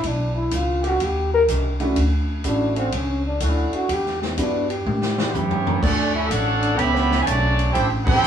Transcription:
0.03 0.50 B1 medium
0.03 0.35 D4 loud
0.03 kick soft
0.03 ride medium
0.36 0.57 E4 loud
0.51 0.98 C#2 medium
0.51 0.85 F4 loud
0.51 kick soft
0.51 hi-hat pedal medium
0.51 ride medium
0.82 0.94 D#3 medium
0.82 0.94 A3 medium
0.82 0.94 C#4 medium
0.82 0.93 G4 loud
0.82 ride soft
0.86 1.05 F#4 loud
1.00 1.46 D#2 medium
1.00 kick soft
1.00 ride medium
1.04 1.33 G4 loud
1.34 1.43 A#4 loud
1.48 1.95 C2 medium
1.48 1.70 D#3 medium
1.48 1.70 A3 medium
1.48 1.70 C#4 medium
1.48 1.70 G4 medium
1.48 kick soft
1.48 hi-hat pedal medium
1.48 ride medium
1.80 1.94 A3 medium
1.80 1.94 C#4 medium
1.80 1.95 D4 medium
1.80 1.95 E4 medium
1.80 1.95 F#4 medium
1.80 ride soft
1.96 2.43 D2 medium
1.96 kick soft
1.96 ride medium
2.44 2.91 A1 medium
2.44 2.73 A3 medium
2.44 2.73 C#4 medium
2.44 2.73 D4 medium
2.44 2.80 D4 loud
2.44 2.73 E4 medium
2.44 2.73 F#4 medium
2.44 kick soft
2.44 hi-hat pedal medium
2.44 ride medium
2.76 2.87 D3 medium
2.76 2.87 A3 medium
2.76 2.98 C4 loud
2.76 2.87 C#4 medium
2.76 2.87 F#4 medium
2.76 ride soft
2.92 3.39 C#2 medium
2.92 kick soft
2.92 ride medium
2.97 3.26 C#4 medium
3.27 3.46 D4 loud
3.40 3.70 D2 loud
3.40 3.89 D3 loud
3.40 3.89 A3 medium
3.40 3.89 C#4 medium
3.40 3.89 F#4 loud
3.40 kick soft
3.40 hi-hat pedal medium
3.40 ride medium
3.44 3.74 E4 medium
3.73 3.93 F#4 loud
3.73 ride soft
3.89 4.36 E2 medium
3.89 4.22 G4 loud
3.89 kick soft
3.89 ride medium
4.06 snare soft
4.22 4.39 B3 medium
4.22 snare medium
4.37 4.84 G2 medium
4.37 4.66 G3 medium
4.37 4.66 B3 medium
4.37 4.66 D4 medium
4.37 4.69 D4 medium
4.37 4.66 E4 medium
4.37 4.66 F#4 medium
4.37 kick soft
4.37 hi-hat pedal medium
4.37 ride medium
4.70 5.70 G4 loud
4.70 ride medium
4.85 5.32 A2 medium
4.85 high tom medium
5.02 snare medium
5.16 5.28 C#3 medium
5.16 5.28 G3 medium
5.16 5.28 B3 medium
5.16 5.28 F#4 loud
5.16 snare medium
5.30 5.80 F#2 medium
5.30 5.82 E3 medium
5.30 5.82 C#4 medium
5.30 5.82 G4 medium
5.30 5.34 C5 medium
5.35 5.83 B3 medium
5.35 5.83 E4 medium
5.35 5.82 G4 medium
5.35 5.83 C#5 loud
5.35 floor tom medium
5.35 hi-hat pedal medium
5.51 floor tom medium
5.67 floor tom medium
5.81 6.29 D2 loud
5.81 6.13 F#3 medium
5.81 7.17 A3 loud
5.81 6.14 A3 medium
5.81 6.13 C#4 medium
5.81 7.16 D4 loud
5.81 6.14 D4 loud
5.81 6.14 F#4 medium
5.81 7.16 A4 loud
5.81 7.17 C#5 loud
5.81 6.14 D5 loud
5.81 kick medium
5.81 crash loud
6.13 6.25 C#4 medium
6.13 6.24 E4 medium
6.13 6.25 F#4 medium
6.13 6.25 A4 medium
6.13 6.25 E5 loud
6.28 6.77 A1 loud
6.28 6.78 A3 medium
6.28 6.77 D4 medium
6.28 6.78 F#4 medium
6.28 6.31 E5 medium
6.28 kick soft
6.28 hi-hat pedal medium
6.28 ride medium
6.32 6.79 D4 medium
6.32 6.79 A4 medium
6.32 6.77 C#5 loud
6.32 6.79 F#5 loud
6.63 ride medium
6.75 7.25 C#2 loud
6.75 7.20 B3 loud
6.75 7.22 G4 loud
6.75 7.22 C#5 loud
6.75 7.22 E5 loud
6.75 7.22 B5 loud
6.75 kick soft
6.75 ride medium
6.95 snare soft
7.11 snare medium
7.22 7.74 C#3 medium
7.22 7.74 F#3 medium
7.22 7.74 A3 medium
7.22 7.26 G#5 medium
7.26 7.73 B1 medium
7.26 7.74 F#4 loud
7.26 7.74 C#5 loud
7.26 7.75 D5 loud
7.26 7.75 A5 loud
7.26 kick soft
7.26 hi-hat pedal medium
7.26 ride medium
7.59 ride medium
7.72 8.21 A1 loud
7.72 7.87 C4 loud
7.72 7.87 E4 medium
7.72 7.88 E4 medium
7.72 7.87 G4 loud
7.72 7.88 A4 medium
7.72 7.88 C5 medium
7.72 7.88 G5 loud
7.72 kick soft
7.72 ride medium
8.04 8.17 E3 medium
8.04 8.18 A3 medium
8.04 8.26 C4 medium
8.04 8.17 C4 medium
8.04 8.26 E4 medium
8.04 8.26 E4 loud
8.04 8.26 G4 loud
8.04 8.18 G4 loud
8.04 8.26 A4 loud
8.04 8.26 C5 loud
8.04 8.26 G5 loud
8.04 kick loud
8.04 crash loud
8.22 8.26 C2 loud

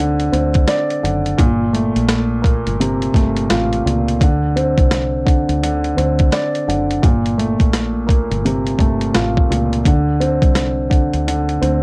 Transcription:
0.00 0.29 D2 medium
0.00 1.03 D3 medium
0.00 0.31 C4 medium
0.20 closed hi-hat soft
0.32 0.65 D2 loud
0.32 1.38 C4 medium
0.32 closed hi-hat medium
0.54 kick loud
0.54 closed hi-hat medium
0.68 1.38 D5 medium
0.68 snare loud
0.68 closed hi-hat loud
0.90 closed hi-hat soft
1.03 1.36 F#1 loud
1.03 1.38 D3 medium
1.03 closed hi-hat medium
1.26 closed hi-hat medium
1.38 1.92 G1 loud
1.38 2.79 A#2 loud
1.38 kick loud
1.38 closed hi-hat loud
1.73 3.14 A3 medium
1.73 closed hi-hat medium
1.96 2.62 A#1 medium
1.96 closed hi-hat medium
2.09 snare loud
2.09 closed hi-hat loud
2.42 3.84 A#3 medium
2.42 kick loud
2.42 closed hi-hat medium
2.67 3.11 G1 medium
2.67 closed hi-hat medium
2.80 4.21 C3 medium
2.80 closed hi-hat medium
3.02 closed hi-hat soft
3.14 3.47 G1 medium
3.14 4.21 A3 medium
3.14 kick medium
3.14 snare soft
3.14 closed hi-hat medium
3.37 closed hi-hat medium
3.50 3.83 A1 loud
3.50 4.20 F4 medium
3.50 snare loud
3.50 closed hi-hat loud
3.73 closed hi-hat soft
3.86 4.18 C#2 medium
3.86 4.21 A#2 medium
3.86 closed hi-hat medium
4.08 closed hi-hat medium
4.21 4.74 D2 loud
4.21 5.24 D3 medium
4.21 kick loud
4.21 closed hi-hat loud
4.56 5.96 C4 medium
4.56 closed hi-hat medium
4.78 5.44 C2 medium
4.78 kick loud
4.78 closed hi-hat medium
4.91 snare loud
4.91 closed hi-hat loud
5.25 5.61 D3 medium
5.25 kick loud
5.25 closed hi-hat medium
5.49 5.93 D2 medium
5.49 closed hi-hat medium
5.63 6.66 D3 medium
5.63 closed hi-hat medium
5.84 closed hi-hat soft
5.97 6.30 D2 loud
5.97 7.03 C4 medium
5.97 closed hi-hat medium
6.19 kick loud
6.19 closed hi-hat medium
6.32 7.03 D5 medium
6.32 snare loud
6.32 closed hi-hat loud
6.55 closed hi-hat soft
6.68 7.00 F#1 loud
6.68 7.03 D3 medium
6.68 closed hi-hat medium
6.91 closed hi-hat medium
7.02 7.56 G1 loud
7.02 8.44 A#2 medium
7.02 kick loud
7.02 closed hi-hat loud
7.26 closed hi-hat soft
7.38 8.79 A3 medium
7.38 closed hi-hat medium
7.60 8.27 A#1 medium
7.60 kick loud
7.60 closed hi-hat medium
7.73 snare loud
7.73 closed hi-hat loud
8.07 9.49 A#3 medium
8.07 kick loud
8.07 closed hi-hat medium
8.31 8.76 G1 medium
8.31 closed hi-hat medium
8.45 9.86 C3 medium
8.45 closed hi-hat medium
8.67 closed hi-hat soft
8.79 9.12 G1 medium
8.79 9.86 A3 medium
8.79 kick medium
8.79 closed hi-hat medium
9.01 closed hi-hat medium
9.14 9.47 A1 loud
9.14 9.85 F4 medium
9.14 snare loud
9.14 closed hi-hat loud
9.37 kick medium
9.50 9.83 C#2 medium
9.50 9.85 A#2 medium
9.50 closed hi-hat medium
9.73 closed hi-hat medium
9.85 10.39 D2 loud
9.85 10.88 D3 medium
9.85 kick loud
9.85 closed hi-hat loud
10.20 11.60 C4 medium
10.20 closed hi-hat medium
10.42 11.09 C2 medium
10.42 kick loud
10.42 closed hi-hat medium
10.55 snare loud
10.55 closed hi-hat loud
10.90 11.26 D3 medium
10.90 kick loud
10.90 closed hi-hat medium
11.13 11.58 D2 medium
11.13 closed hi-hat medium
11.28 11.83 D3 medium
11.28 closed hi-hat loud
11.49 closed hi-hat soft
11.62 11.83 D2 loud
11.62 11.83 C4 medium
11.62 closed hi-hat medium

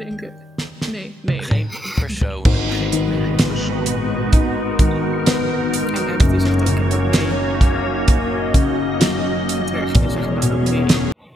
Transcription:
0.00 2.47 D#3 soft
0.00 2.48 G3 soft
0.00 2.48 C#4 soft
0.00 1.48 G5 medium
0.58 snare soft
0.82 snare soft
1.28 high tom medium
1.51 mid tom medium
1.98 floor tom medium
2.21 floor tom medium
2.45 6.17 G#1 medium
2.45 6.17 G#2 medium
2.45 6.17 G#3 medium
2.45 6.17 B3 medium
2.45 9.92 D#4 medium
2.45 6.17 F#4 medium
2.45 4.31 B4 medium
2.45 kick loud
2.45 crash medium
2.92 4.76 D#3 soft
2.92 closed hi-hat medium
3.39 snare loud
3.39 closed hi-hat medium
3.86 closed hi-hat medium
4.33 6.17 D#4 medium
4.33 6.19 A#4 medium
4.33 kick medium
4.33 closed hi-hat medium
4.79 6.17 D#3 soft
4.79 kick medium
4.79 closed hi-hat medium
5.26 6.18 B3 medium
5.26 snare medium
5.26 closed hi-hat medium
5.74 closed hi-hat medium
5.96 closed hi-hat soft
6.20 9.92 F#1 medium
6.20 9.92 F#2 medium
6.20 9.92 A#3 medium
6.20 11.12 C#4 medium
6.20 9.92 F#4 medium
6.20 8.06 C#5 medium
6.20 kick loud
6.20 closed hi-hat medium
6.44 snare soft
6.66 8.51 C#3 soft
6.66 closed hi-hat medium
6.91 closed hi-hat soft
7.13 snare loud
7.13 closed hi-hat medium
7.61 kick medium
7.61 closed hi-hat medium
8.07 9.91 A#3 medium
8.07 9.94 D#5 medium
8.07 kick medium
8.07 closed hi-hat medium
8.54 9.91 C#3 medium
8.54 kick medium
8.54 closed hi-hat medium
9.00 9.92 F#3 medium
9.00 snare loud
9.00 closed hi-hat medium
9.49 closed hi-hat medium
9.95 11.12 E1 medium
9.95 11.12 E2 medium
9.95 11.12 B3 medium
9.95 11.12 E4 medium
9.95 11.12 G#4 medium
9.95 11.12 C#5 medium
9.95 kick loud
9.95 closed hi-hat loud
10.42 11.12 B2 medium
10.42 closed hi-hat medium
10.66 closed hi-hat soft
10.89 snare loud
10.89 closed hi-hat medium

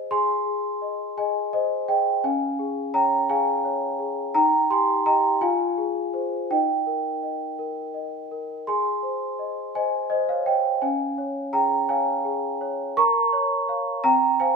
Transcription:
0.00 0.11 G#4 soft
0.00 0.12 C5 soft
0.00 0.12 D#5 soft
0.11 0.45 G#4 medium
0.11 1.14 G#5 medium
0.11 1.17 C6 medium
0.46 1.03 G#4 soft
0.82 1.17 D#5 soft
1.17 1.74 G#4 soft
1.17 1.51 D#5 medium
1.17 1.53 G#5 medium
1.53 1.86 C5 medium
1.53 1.88 D#5 medium
1.88 2.23 G#4 soft
1.88 2.21 D#5 medium
1.88 2.23 G5 medium
2.24 4.31 C#4 medium
2.24 2.90 F5 medium
2.24 2.94 G#5 medium
2.59 3.15 G#4 soft
2.94 3.50 C#5 medium
2.94 3.27 G5 medium
2.94 3.29 A#5 medium
3.30 3.85 G#4 medium
3.30 4.31 F5 medium
3.30 4.35 G#5 loud
3.64 4.21 C#5 medium
3.99 4.34 G#4 soft
4.35 5.38 D#4 medium
4.35 4.68 G5 medium
4.35 4.70 A#5 loud
4.70 5.05 G4 soft
4.70 5.04 G#5 medium
4.70 5.06 C6 loud
5.06 5.38 G4 soft
5.06 5.38 D#5 medium
5.06 5.40 G5 medium
5.06 5.42 A#5 medium
5.41 6.46 F4 medium
5.41 6.46 F5 medium
5.41 6.50 G#5 medium
5.78 6.12 G#4 medium
6.13 6.46 G#4 soft
6.13 6.46 C5 soft
6.51 8.64 D#4 medium
6.51 7.21 D#5 medium
6.51 8.32 G5 medium
6.87 7.45 A#4 soft
7.23 7.81 D#5 soft
7.59 8.17 A#4 soft
7.94 8.53 D#5 soft
8.31 8.68 A#4 soft
8.67 10.78 G#4 medium
8.67 9.72 G#5 medium
8.67 9.75 C6 medium
9.03 9.60 C5 soft
9.39 9.75 D#5 soft
9.75 10.10 C5 soft
9.75 10.09 D#5 medium
9.75 10.11 G#5 medium
10.10 10.28 C5 medium
10.10 10.28 D#5 medium
10.29 10.46 C#5 medium
10.29 10.47 F5 medium
10.46 10.82 C5 soft
10.46 10.80 D#5 medium
10.46 10.82 G5 medium
10.82 12.93 C#4 medium
10.82 11.50 F5 medium
10.82 11.53 G#5 medium
11.18 11.75 C#5 soft
11.53 12.10 G#4 soft
11.53 11.87 G5 medium
11.53 11.89 A#5 medium
11.89 12.46 C#5 medium
11.89 12.93 F5 medium
11.89 12.97 G#5 medium
12.25 12.82 G#4 medium
12.61 12.97 C#5 medium
12.97 14.00 A#4 medium
12.97 14.00 A#5 medium
12.97 14.03 C#6 loud
13.33 13.67 C#5 medium
13.68 14.00 C#5 medium
13.68 14.00 F5 medium
14.04 14.55 C4 medium
14.04 14.38 G5 medium
14.04 14.39 A#5 loud
14.40 14.55 C5 medium
14.40 14.55 F5 medium
14.40 14.55 G#5 loud

